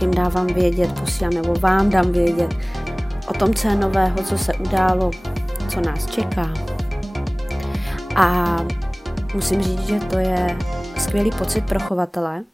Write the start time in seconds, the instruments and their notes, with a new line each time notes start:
Already playing: analog synth pad G#3 C#4 F4
0.01 analog synth bass C#2, closed hi-hat
0.13 synth pluck F4 F5, kick, closed hi-hat, low conga, claves
0.25 analog synth bass C#2, synth pluck F4 F5, closed hi-hat
0.36 synth pluck F4 F5, open hi-hat
0.49 analog synth bass G#1, synth pluck F4 F5, closed hi-hat, claves
0.60 synth pluck F4 F5, kick, closed hi-hat
0.72 closed hi-hat, claves
0.84 analog synth bass C#2, synth pluck F4 F5, open hi-hat, low conga
0.96 analog synth bass C#2, synth pluck C5 C6, closed hi-hat
1.08 analog synth pad A#3 D#4 G4, synth pluck F4 F5, kick, closed hi-hat, claves
1.20 analog synth bass D#1, synth pluck G4 G5, closed hi-hat
1.32 open hi-hat, claves
1.44 analog synth bass D#1, synth pluck F4 F5, closed hi-hat
1.55 synth pluck F4 F5, kick, closed hi-hat, low conga
1.68 synth pluck C5 C6, closed hi-hat, claves
1.79 analog synth bass D#1, synth pluck F4 F5, open hi-hat
1.91 analog synth bass D#1, closed hi-hat, claves
2.03 synth pluck F4 F5, kick, closed hi-hat
2.15 analog synth bass D#1, synth pluck F4 F5, closed hi-hat
2.27 synth pluck F5 F6, open hi-hat, low conga, claves
2.39 analog synth bass D#2, synth pluck F4 F5, closed hi-hat
2.51 synth pluck F4 F5, kick, closed hi-hat, claves
2.63 closed hi-hat
2.74 analog synth bass D#1, synth pluck G4 G5, open hi-hat
2.87 analog synth bass D#1, synth pluck F4 F5, closed hi-hat, claves
2.98 analog synth pad F3 C4 G#4, synth pluck F4 F5, kick, closed hi-hat, claves
3.10 analog synth bass F1, synth pluck G#4 G#5, closed hi-hat
3.22 open hi-hat
3.34 analog synth bass F1, synth pluck F4 F5, closed hi-hat, claves
3.46 synth pluck F4 F5, kick, closed hi-hat, low conga
3.58 synth pluck C5 C6, closed hi-hat, claves
3.70 analog synth bass F1, synth pluck F4 F5, open hi-hat
3.82 analog synth bass F1, closed hi-hat
3.94 synth pluck F4 F5, kick, closed hi-hat, claves
4.06 analog synth bass F1, synth pluck F4 F5, closed hi-hat
4.17 synth pluck F4 F5, open hi-hat, low conga, claves
4.30 analog synth bass F2, synth pluck F4 F5, closed hi-hat
4.41 synth pluck F4 F5, kick, closed hi-hat
4.53 closed hi-hat, claves
4.65 analog synth bass F1, synth pluck F4 F5, open hi-hat
4.77 analog synth bass F1, synth pluck C5 C6, closed hi-hat, claves
4.89 analog synth pad G#3 A#3 F#4, synth pluck F4 F5, kick, closed hi-hat, low conga
5.01 analog synth bass F#1, synth pluck G#4 G#5, closed hi-hat
5.12 open hi-hat, claves
5.25 analog synth bass F#1, synth pluck F4 F5, closed hi-hat
5.36 synth pluck F4 F5, kick, closed hi-hat, claves
5.48 synth pluck C5 C6, closed hi-hat
5.60 analog synth bass F#1, synth pluck F4 F5, open hi-hat, low conga
5.72 analog synth bass F#1, closed hi-hat, claves
5.84 synth pluck F4 F5, kick, closed hi-hat
5.96 analog synth bass F#1, synth pluck F4 F5, closed hi-hat, claves
6.08 synth pluck F4 F5, open hi-hat
6.20 analog synth bass F#2, synth pluck F4 F5, closed hi-hat
6.32 synth pluck F4 F5, kick, closed hi-hat, low conga, claves
6.44 closed hi-hat
6.55 analog synth bass F#1, synth pluck F4 F5, open hi-hat, claves
6.68 analog synth bass F#1, synth pluck C5 C6, closed hi-hat
6.79 analog synth pad C#4 F4, synth pluck F4 F5, kick, closed hi-hat
6.91 analog synth bass C#2, synth pluck G#4 G#5, closed hi-hat, claves
7.03 open hi-hat, low conga
7.15 analog synth bass C#2, synth pluck F4 F5, closed hi-hat, claves
7.27 synth pluck F4 F5, kick, closed hi-hat
7.39 synth pluck C5 C6, closed hi-hat
7.51 analog synth bass C#2, synth pluck F4 F5, open hi-hat, claves
7.63 analog synth bass C#2, closed hi-hat
7.74 synth pluck F4 F5, kick, closed hi-hat, low conga, claves
7.87 analog synth bass C#2, synth pluck F4 F5, closed hi-hat
7.98 synth pluck F4 F5, open hi-hat
8.10 analog synth bass G#1, synth pluck F4 F5, closed hi-hat, claves
8.22 synth pluck F4 F5, kick, closed hi-hat
8.34 closed hi-hat, claves
8.46 analog synth bass C#2, synth pluck F4 F5, open hi-hat, low conga
8.58 analog synth bass C#2, synth pluck C5 C6, closed hi-hat
8.70 analog synth pad A#3 D#4 G4, synth pluck F4 F5, kick, closed hi-hat, claves
8.82 analog synth bass D#1, synth pluck G4 G5, closed hi-hat
8.94 open hi-hat, claves
9.06 analog synth bass D#1, synth pluck F4 F5, closed hi-hat
9.17 synth pluck F4 F5, kick, closed hi-hat, low conga
9.29 synth pluck C5 C6, closed hi-hat, claves
9.41 analog synth bass D#1, synth pluck F4 F5, open hi-hat
9.53 analog synth bass D#1, closed hi-hat, claves
9.65 synth pluck F4 F5, kick, closed hi-hat
9.77 analog synth bass D#1, synth pluck F4 F5, closed hi-hat
9.89 synth pluck F4 F5, open hi-hat, low conga, claves
10.01 analog synth bass D#1, synth pluck F4 F5, closed hi-hat
10.13 synth pluck C#5 C#6, kick, closed hi-hat, claves
10.25 synth pluck F5 F6, closed hi-hat
10.36 analog synth bass C#2, synth pluck G4 G5, open hi-hat
10.48 analog synth bass D#1, synth pluck F4 F5, closed hi-hat, claves
10.60 analog synth pad F3 C4 G4 G#4, analog polysynth F3 F4, synth pluck F4 F5, digital synth lead F5, kick, closed hi-hat, crash, claves
10.72 analog synth bass F1, synth pluck G#4 G#5, closed hi-hat
10.84 open hi-hat
10.96 analog synth bass F1, analog polysynth C3 C4, synth pluck F4 F5, digital synth lead C5, closed hi-hat, claves
11.08 synth pluck F4 F5, kick, closed hi-hat, low conga
11.20 synth pluck C5 C6, closed hi-hat, claves
11.32 analog synth bass F1, synth pluck F4 F5, open hi-hat
11.44 analog synth bass F1, closed hi-hat
11.55 synth pluck F4 F5, kick, closed hi-hat, claves
11.68 analog synth bass F1, synth pluck F4 F5, closed hi-hat
11.79 analog polysynth F3 F4, synth pluck F4 F5, digital synth lead F5, open hi-hat, low conga, claves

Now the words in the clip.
jim dávám vědět, posílám nebo vám dám vědět o tom, co je nového, co se událo, co nás čeká. A musím říct, že to je skvělý pocit pro chovatele.